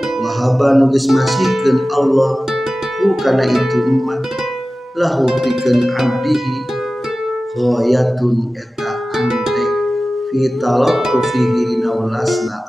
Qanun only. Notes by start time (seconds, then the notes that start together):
Already playing: D4 E4
0.03 B4
1.09 A4
1.27 B4
1.44 A4
2.48 A4
2.66 B4
2.82 A4
3.19 G#4
3.48 B4
3.55 A4
4.24 B4
4.31 C5
4.38 B4
5.28 C5
5.37 C5
5.43 C5
5.50 C5
5.58 C5
5.66 C5
5.73 C5
5.81 C5
5.99 B4
6.34 B4
6.69 G#4
7.04 A4
8.78 G#4
9.14 A4
9.30 B4
9.46 G#4
10.87 A4
11.05 B4
11.23 A4
12.28 F4